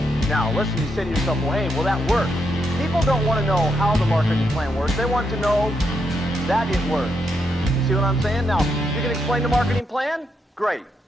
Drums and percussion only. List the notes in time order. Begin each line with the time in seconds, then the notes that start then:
0.22 kick, ride
0.77 ride
1.16 kick, snare, ride
1.70 ride
2.09 kick, ride
2.64 ride
3.02 kick, ride
3.57 ride
3.95 kick, ride
4.50 ride
4.88 kick, snare, ride
5.43 ride
5.80 kick, ride
6.09 snare
6.35 ride
6.73 kick, ride
7.28 ride
7.67 kick, ride
8.22 ride
8.59 kick, snare, ride
9.14 ride
9.53 kick, ride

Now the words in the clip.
Now, listen, you say to yourself, well, hey, will that work? People don't want to know how the marketing plan works. They want to know that it works. You see what I'm saying? Now, if you can explain the marketing plan, great.